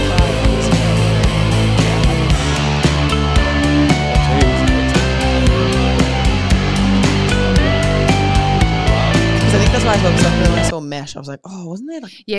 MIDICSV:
0, 0, Header, 1, 5, 480
1, 0, Start_track
1, 0, Tempo, 525855
1, 176, Time_signature, 4, 2, 24, 8
1, 9772, End_track
2, 0, Start_track
2, 0, Title_t, "Lead electric guitar"
2, 0, Program_c, 0, 29
2, 0, Note_on_c, 0, 72, 78
2, 1817, Note_off_c, 0, 72, 0
2, 2851, Note_on_c, 0, 69, 76
2, 3085, Note_off_c, 0, 69, 0
2, 3086, Note_on_c, 0, 74, 88
2, 3560, Note_on_c, 0, 78, 95
2, 3570, Note_off_c, 0, 74, 0
2, 4035, Note_on_c, 0, 76, 116
2, 4047, Note_off_c, 0, 78, 0
2, 4257, Note_off_c, 0, 76, 0
2, 4261, Note_on_c, 0, 74, 98
2, 4511, Note_off_c, 0, 74, 0
2, 4512, Note_on_c, 0, 72, 87
2, 5270, Note_off_c, 0, 72, 0
2, 5270, Note_on_c, 0, 71, 87
2, 5672, Note_off_c, 0, 71, 0
2, 6678, Note_on_c, 0, 71, 83
2, 6918, Note_off_c, 0, 71, 0
2, 6921, Note_on_c, 0, 76, 83
2, 7384, Note_on_c, 0, 79, 90
2, 7405, Note_off_c, 0, 76, 0
2, 7860, Note_off_c, 0, 79, 0
2, 7864, Note_on_c, 0, 78, 96
2, 8091, Note_on_c, 0, 76, 89
2, 8109, Note_off_c, 0, 78, 0
2, 8312, Note_off_c, 0, 76, 0
2, 8316, Note_on_c, 0, 74, 93
2, 9300, Note_on_c, 0, 72, 84
2, 9313, Note_off_c, 0, 74, 0
2, 9649, Note_on_c, 0, 76, 96
2, 9667, Note_off_c, 0, 72, 0
2, 9756, Note_off_c, 0, 76, 0
2, 9772, End_track
3, 0, Start_track
3, 0, Title_t, "Distorted electric guitar"
3, 0, Program_c, 1, 30
3, 0, Note_on_c, 1, 43, 73
3, 0, Note_on_c, 1, 50, 63
3, 0, Note_on_c, 1, 55, 76
3, 151, Note_off_c, 1, 50, 0
3, 152, Note_off_c, 1, 43, 0
3, 152, Note_off_c, 1, 55, 0
3, 154, Note_on_c, 1, 45, 93
3, 166, Note_on_c, 1, 52, 89
3, 176, Note_on_c, 1, 57, 106
3, 396, Note_off_c, 1, 57, 0
3, 407, Note_on_c, 1, 57, 76
3, 422, Note_off_c, 1, 52, 0
3, 433, Note_on_c, 1, 52, 64
3, 641, Note_off_c, 1, 45, 0
3, 652, Note_on_c, 1, 45, 65
3, 653, Note_off_c, 1, 52, 0
3, 664, Note_on_c, 1, 52, 84
3, 667, Note_off_c, 1, 57, 0
3, 678, Note_on_c, 1, 57, 80
3, 882, Note_off_c, 1, 57, 0
3, 893, Note_on_c, 1, 57, 82
3, 908, Note_off_c, 1, 52, 0
3, 919, Note_on_c, 1, 52, 50
3, 1121, Note_off_c, 1, 45, 0
3, 1131, Note_off_c, 1, 52, 0
3, 1132, Note_on_c, 1, 45, 99
3, 1142, Note_on_c, 1, 52, 96
3, 1145, Note_off_c, 1, 57, 0
3, 1156, Note_on_c, 1, 57, 101
3, 1361, Note_off_c, 1, 57, 0
3, 1372, Note_on_c, 1, 57, 72
3, 1390, Note_off_c, 1, 52, 0
3, 1401, Note_on_c, 1, 52, 55
3, 1596, Note_off_c, 1, 45, 0
3, 1607, Note_on_c, 1, 45, 64
3, 1609, Note_off_c, 1, 52, 0
3, 1619, Note_off_c, 1, 57, 0
3, 1620, Note_on_c, 1, 52, 75
3, 1630, Note_on_c, 1, 57, 89
3, 1847, Note_off_c, 1, 57, 0
3, 1858, Note_on_c, 1, 57, 84
3, 1872, Note_off_c, 1, 52, 0
3, 1883, Note_on_c, 1, 52, 63
3, 2081, Note_off_c, 1, 45, 0
3, 2086, Note_off_c, 1, 57, 0
3, 2093, Note_on_c, 1, 50, 94
3, 2098, Note_off_c, 1, 52, 0
3, 2109, Note_on_c, 1, 57, 98
3, 2119, Note_on_c, 1, 62, 102
3, 2583, Note_off_c, 1, 50, 0
3, 2594, Note_off_c, 1, 57, 0
3, 2594, Note_on_c, 1, 50, 74
3, 2601, Note_off_c, 1, 62, 0
3, 2605, Note_on_c, 1, 57, 74
3, 2612, Note_on_c, 1, 62, 80
3, 2816, Note_off_c, 1, 62, 0
3, 2827, Note_on_c, 1, 62, 74
3, 2840, Note_off_c, 1, 57, 0
3, 2850, Note_on_c, 1, 57, 55
3, 3051, Note_off_c, 1, 50, 0
3, 3061, Note_off_c, 1, 57, 0
3, 3062, Note_on_c, 1, 50, 85
3, 3071, Note_off_c, 1, 62, 0
3, 3072, Note_on_c, 1, 57, 96
3, 3082, Note_on_c, 1, 62, 118
3, 3539, Note_off_c, 1, 50, 0
3, 3549, Note_off_c, 1, 57, 0
3, 3550, Note_on_c, 1, 50, 63
3, 3560, Note_off_c, 1, 62, 0
3, 3560, Note_on_c, 1, 57, 85
3, 3571, Note_on_c, 1, 62, 81
3, 4014, Note_off_c, 1, 50, 0
3, 4019, Note_off_c, 1, 57, 0
3, 4021, Note_on_c, 1, 48, 100
3, 4024, Note_off_c, 1, 62, 0
3, 4035, Note_on_c, 1, 55, 94
3, 4050, Note_on_c, 1, 60, 110
3, 4490, Note_off_c, 1, 48, 0
3, 4501, Note_on_c, 1, 48, 66
3, 4514, Note_off_c, 1, 55, 0
3, 4515, Note_off_c, 1, 60, 0
3, 4517, Note_on_c, 1, 55, 79
3, 4526, Note_on_c, 1, 60, 80
3, 4732, Note_off_c, 1, 60, 0
3, 4743, Note_on_c, 1, 60, 69
3, 4764, Note_off_c, 1, 55, 0
3, 4768, Note_on_c, 1, 55, 60
3, 4962, Note_off_c, 1, 48, 0
3, 4973, Note_on_c, 1, 48, 103
3, 4981, Note_off_c, 1, 55, 0
3, 4985, Note_on_c, 1, 55, 108
3, 4988, Note_off_c, 1, 60, 0
3, 4999, Note_on_c, 1, 60, 97
3, 5447, Note_off_c, 1, 48, 0
3, 5458, Note_on_c, 1, 48, 73
3, 5467, Note_off_c, 1, 55, 0
3, 5471, Note_off_c, 1, 60, 0
3, 5471, Note_on_c, 1, 55, 86
3, 5482, Note_on_c, 1, 60, 78
3, 5927, Note_off_c, 1, 48, 0
3, 5939, Note_off_c, 1, 60, 0
3, 5948, Note_on_c, 1, 43, 92
3, 5960, Note_on_c, 1, 50, 98
3, 5967, Note_off_c, 1, 55, 0
3, 5971, Note_on_c, 1, 55, 107
3, 6403, Note_off_c, 1, 43, 0
3, 6414, Note_on_c, 1, 43, 69
3, 6415, Note_off_c, 1, 50, 0
3, 6426, Note_on_c, 1, 50, 81
3, 6436, Note_off_c, 1, 55, 0
3, 6440, Note_on_c, 1, 55, 87
3, 6650, Note_off_c, 1, 55, 0
3, 6654, Note_on_c, 1, 55, 78
3, 6664, Note_off_c, 1, 50, 0
3, 6675, Note_on_c, 1, 50, 61
3, 6886, Note_off_c, 1, 43, 0
3, 6897, Note_on_c, 1, 43, 93
3, 6899, Note_off_c, 1, 50, 0
3, 6910, Note_on_c, 1, 50, 113
3, 6912, Note_off_c, 1, 55, 0
3, 6923, Note_on_c, 1, 55, 117
3, 7357, Note_off_c, 1, 43, 0
3, 7368, Note_on_c, 1, 43, 71
3, 7370, Note_off_c, 1, 50, 0
3, 7381, Note_on_c, 1, 50, 81
3, 7383, Note_off_c, 1, 55, 0
3, 7394, Note_on_c, 1, 55, 81
3, 7836, Note_off_c, 1, 50, 0
3, 7839, Note_on_c, 1, 45, 84
3, 7840, Note_off_c, 1, 43, 0
3, 7853, Note_off_c, 1, 55, 0
3, 7859, Note_on_c, 1, 52, 98
3, 7867, Note_on_c, 1, 57, 92
3, 8321, Note_off_c, 1, 45, 0
3, 8332, Note_on_c, 1, 45, 68
3, 8337, Note_off_c, 1, 52, 0
3, 8348, Note_on_c, 1, 52, 83
3, 8353, Note_off_c, 1, 57, 0
3, 8356, Note_on_c, 1, 57, 71
3, 8562, Note_off_c, 1, 57, 0
3, 8566, Note_on_c, 1, 57, 81
3, 8584, Note_off_c, 1, 52, 0
3, 8595, Note_on_c, 1, 52, 57
3, 8803, Note_off_c, 1, 45, 0
3, 8814, Note_on_c, 1, 45, 94
3, 8817, Note_off_c, 1, 52, 0
3, 8828, Note_on_c, 1, 52, 112
3, 8829, Note_off_c, 1, 57, 0
3, 8839, Note_on_c, 1, 57, 102
3, 9284, Note_off_c, 1, 45, 0
3, 9294, Note_off_c, 1, 52, 0
3, 9295, Note_on_c, 1, 45, 71
3, 9301, Note_off_c, 1, 57, 0
3, 9305, Note_on_c, 1, 52, 70
3, 9312, Note_on_c, 1, 57, 79
3, 9759, Note_off_c, 1, 45, 0
3, 9764, Note_off_c, 1, 52, 0
3, 9767, Note_off_c, 1, 57, 0
3, 9772, End_track
4, 0, Start_track
4, 0, Title_t, "Picked electric bass"
4, 0, Program_c, 2, 34
4, 0, Note_on_c, 2, 31, 85
4, 168, Note_off_c, 2, 31, 0
4, 173, Note_on_c, 2, 33, 99
4, 641, Note_off_c, 2, 33, 0
4, 658, Note_on_c, 2, 33, 83
4, 891, Note_off_c, 2, 33, 0
4, 900, Note_on_c, 2, 33, 80
4, 1128, Note_off_c, 2, 33, 0
4, 1134, Note_on_c, 2, 33, 85
4, 1370, Note_off_c, 2, 33, 0
4, 1386, Note_on_c, 2, 33, 82
4, 1616, Note_off_c, 2, 33, 0
4, 1620, Note_on_c, 2, 33, 91
4, 1851, Note_off_c, 2, 33, 0
4, 1857, Note_on_c, 2, 36, 87
4, 2092, Note_off_c, 2, 36, 0
4, 2106, Note_on_c, 2, 38, 93
4, 2300, Note_off_c, 2, 38, 0
4, 2345, Note_on_c, 2, 38, 93
4, 2539, Note_off_c, 2, 38, 0
4, 2593, Note_on_c, 2, 38, 86
4, 2785, Note_off_c, 2, 38, 0
4, 2838, Note_on_c, 2, 38, 84
4, 3028, Note_off_c, 2, 38, 0
4, 3073, Note_on_c, 2, 38, 91
4, 3265, Note_off_c, 2, 38, 0
4, 3315, Note_on_c, 2, 38, 90
4, 3506, Note_off_c, 2, 38, 0
4, 3545, Note_on_c, 2, 38, 88
4, 3740, Note_off_c, 2, 38, 0
4, 3792, Note_on_c, 2, 38, 94
4, 3984, Note_off_c, 2, 38, 0
4, 4035, Note_on_c, 2, 36, 92
4, 4226, Note_off_c, 2, 36, 0
4, 4279, Note_on_c, 2, 36, 94
4, 4469, Note_off_c, 2, 36, 0
4, 4533, Note_on_c, 2, 36, 86
4, 4717, Note_off_c, 2, 36, 0
4, 4772, Note_on_c, 2, 36, 91
4, 4956, Note_off_c, 2, 36, 0
4, 4997, Note_on_c, 2, 33, 86
4, 5188, Note_off_c, 2, 33, 0
4, 5245, Note_on_c, 2, 36, 91
4, 5432, Note_off_c, 2, 36, 0
4, 5483, Note_on_c, 2, 36, 93
4, 5671, Note_off_c, 2, 36, 0
4, 5707, Note_on_c, 2, 30, 87
4, 5902, Note_off_c, 2, 30, 0
4, 5945, Note_on_c, 2, 31, 102
4, 6140, Note_off_c, 2, 31, 0
4, 6186, Note_on_c, 2, 31, 99
4, 6381, Note_off_c, 2, 31, 0
4, 6418, Note_on_c, 2, 31, 89
4, 6615, Note_off_c, 2, 31, 0
4, 6669, Note_on_c, 2, 31, 95
4, 6862, Note_off_c, 2, 31, 0
4, 6905, Note_on_c, 2, 31, 88
4, 7099, Note_off_c, 2, 31, 0
4, 7149, Note_on_c, 2, 31, 91
4, 7341, Note_off_c, 2, 31, 0
4, 7384, Note_on_c, 2, 31, 96
4, 7578, Note_off_c, 2, 31, 0
4, 7624, Note_on_c, 2, 31, 84
4, 7818, Note_off_c, 2, 31, 0
4, 7860, Note_on_c, 2, 33, 91
4, 8055, Note_off_c, 2, 33, 0
4, 8108, Note_on_c, 2, 33, 95
4, 8299, Note_off_c, 2, 33, 0
4, 8356, Note_on_c, 2, 33, 74
4, 8544, Note_off_c, 2, 33, 0
4, 8598, Note_on_c, 2, 33, 90
4, 8785, Note_off_c, 2, 33, 0
4, 8822, Note_on_c, 2, 31, 81
4, 9015, Note_off_c, 2, 31, 0
4, 9072, Note_on_c, 2, 33, 81
4, 9260, Note_off_c, 2, 33, 0
4, 9315, Note_on_c, 2, 33, 90
4, 9502, Note_off_c, 2, 33, 0
4, 9548, Note_on_c, 2, 33, 87
4, 9737, Note_off_c, 2, 33, 0
4, 9772, End_track
5, 0, Start_track
5, 0, Title_t, "Drums"
5, 168, Note_on_c, 9, 36, 118
5, 168, Note_on_c, 9, 46, 73
5, 259, Note_off_c, 9, 36, 0
5, 259, Note_off_c, 9, 46, 0
5, 408, Note_on_c, 9, 36, 74
5, 409, Note_on_c, 9, 46, 50
5, 500, Note_off_c, 9, 36, 0
5, 500, Note_off_c, 9, 46, 0
5, 649, Note_on_c, 9, 46, 76
5, 659, Note_on_c, 9, 38, 108
5, 741, Note_off_c, 9, 46, 0
5, 751, Note_off_c, 9, 38, 0
5, 881, Note_on_c, 9, 46, 57
5, 973, Note_off_c, 9, 46, 0
5, 1127, Note_on_c, 9, 46, 76
5, 1130, Note_on_c, 9, 36, 103
5, 1218, Note_off_c, 9, 46, 0
5, 1221, Note_off_c, 9, 36, 0
5, 1382, Note_on_c, 9, 46, 64
5, 1474, Note_off_c, 9, 46, 0
5, 1621, Note_on_c, 9, 46, 82
5, 1631, Note_on_c, 9, 38, 105
5, 1712, Note_off_c, 9, 46, 0
5, 1722, Note_off_c, 9, 38, 0
5, 1858, Note_on_c, 9, 36, 78
5, 1858, Note_on_c, 9, 46, 64
5, 1949, Note_off_c, 9, 46, 0
5, 1950, Note_off_c, 9, 36, 0
5, 2101, Note_on_c, 9, 36, 123
5, 2107, Note_on_c, 9, 49, 119
5, 2193, Note_off_c, 9, 36, 0
5, 2198, Note_off_c, 9, 49, 0
5, 2337, Note_on_c, 9, 51, 76
5, 2428, Note_off_c, 9, 51, 0
5, 2584, Note_on_c, 9, 51, 100
5, 2594, Note_on_c, 9, 38, 103
5, 2676, Note_off_c, 9, 51, 0
5, 2686, Note_off_c, 9, 38, 0
5, 2823, Note_on_c, 9, 51, 76
5, 2914, Note_off_c, 9, 51, 0
5, 3064, Note_on_c, 9, 51, 94
5, 3065, Note_on_c, 9, 36, 103
5, 3156, Note_off_c, 9, 51, 0
5, 3157, Note_off_c, 9, 36, 0
5, 3317, Note_on_c, 9, 51, 71
5, 3409, Note_off_c, 9, 51, 0
5, 3551, Note_on_c, 9, 51, 91
5, 3561, Note_on_c, 9, 38, 120
5, 3642, Note_off_c, 9, 51, 0
5, 3652, Note_off_c, 9, 38, 0
5, 3788, Note_on_c, 9, 36, 77
5, 3790, Note_on_c, 9, 51, 68
5, 3880, Note_off_c, 9, 36, 0
5, 3881, Note_off_c, 9, 51, 0
5, 4022, Note_on_c, 9, 51, 102
5, 4029, Note_on_c, 9, 36, 123
5, 4114, Note_off_c, 9, 51, 0
5, 4120, Note_off_c, 9, 36, 0
5, 4267, Note_on_c, 9, 51, 73
5, 4270, Note_on_c, 9, 36, 78
5, 4359, Note_off_c, 9, 51, 0
5, 4362, Note_off_c, 9, 36, 0
5, 4511, Note_on_c, 9, 51, 95
5, 4521, Note_on_c, 9, 38, 112
5, 4602, Note_off_c, 9, 51, 0
5, 4612, Note_off_c, 9, 38, 0
5, 4754, Note_on_c, 9, 51, 81
5, 4845, Note_off_c, 9, 51, 0
5, 4990, Note_on_c, 9, 36, 116
5, 4990, Note_on_c, 9, 51, 88
5, 5081, Note_off_c, 9, 36, 0
5, 5081, Note_off_c, 9, 51, 0
5, 5225, Note_on_c, 9, 51, 81
5, 5316, Note_off_c, 9, 51, 0
5, 5467, Note_on_c, 9, 51, 109
5, 5477, Note_on_c, 9, 38, 110
5, 5559, Note_off_c, 9, 51, 0
5, 5569, Note_off_c, 9, 38, 0
5, 5703, Note_on_c, 9, 51, 80
5, 5705, Note_on_c, 9, 36, 82
5, 5794, Note_off_c, 9, 51, 0
5, 5796, Note_off_c, 9, 36, 0
5, 5933, Note_on_c, 9, 51, 113
5, 5943, Note_on_c, 9, 36, 118
5, 6024, Note_off_c, 9, 51, 0
5, 6035, Note_off_c, 9, 36, 0
5, 6170, Note_on_c, 9, 51, 83
5, 6261, Note_off_c, 9, 51, 0
5, 6416, Note_on_c, 9, 51, 101
5, 6426, Note_on_c, 9, 38, 102
5, 6507, Note_off_c, 9, 51, 0
5, 6517, Note_off_c, 9, 38, 0
5, 6654, Note_on_c, 9, 51, 77
5, 6745, Note_off_c, 9, 51, 0
5, 6900, Note_on_c, 9, 51, 93
5, 6902, Note_on_c, 9, 36, 100
5, 6991, Note_off_c, 9, 51, 0
5, 6993, Note_off_c, 9, 36, 0
5, 7144, Note_on_c, 9, 51, 76
5, 7236, Note_off_c, 9, 51, 0
5, 7375, Note_on_c, 9, 51, 89
5, 7385, Note_on_c, 9, 38, 110
5, 7467, Note_off_c, 9, 51, 0
5, 7477, Note_off_c, 9, 38, 0
5, 7623, Note_on_c, 9, 36, 81
5, 7625, Note_on_c, 9, 51, 69
5, 7715, Note_off_c, 9, 36, 0
5, 7716, Note_off_c, 9, 51, 0
5, 7859, Note_on_c, 9, 51, 103
5, 7861, Note_on_c, 9, 36, 116
5, 7950, Note_off_c, 9, 51, 0
5, 7953, Note_off_c, 9, 36, 0
5, 8099, Note_on_c, 9, 36, 76
5, 8101, Note_on_c, 9, 51, 70
5, 8190, Note_off_c, 9, 36, 0
5, 8193, Note_off_c, 9, 51, 0
5, 8340, Note_on_c, 9, 51, 90
5, 8350, Note_on_c, 9, 38, 110
5, 8431, Note_off_c, 9, 51, 0
5, 8441, Note_off_c, 9, 38, 0
5, 8586, Note_on_c, 9, 51, 75
5, 8677, Note_off_c, 9, 51, 0
5, 8821, Note_on_c, 9, 36, 103
5, 8824, Note_on_c, 9, 51, 92
5, 8912, Note_off_c, 9, 36, 0
5, 8915, Note_off_c, 9, 51, 0
5, 9068, Note_on_c, 9, 51, 68
5, 9160, Note_off_c, 9, 51, 0
5, 9311, Note_on_c, 9, 51, 93
5, 9321, Note_on_c, 9, 38, 101
5, 9402, Note_off_c, 9, 51, 0
5, 9412, Note_off_c, 9, 38, 0
5, 9541, Note_on_c, 9, 36, 82
5, 9544, Note_on_c, 9, 51, 81
5, 9632, Note_off_c, 9, 36, 0
5, 9636, Note_off_c, 9, 51, 0
5, 9772, End_track
0, 0, End_of_file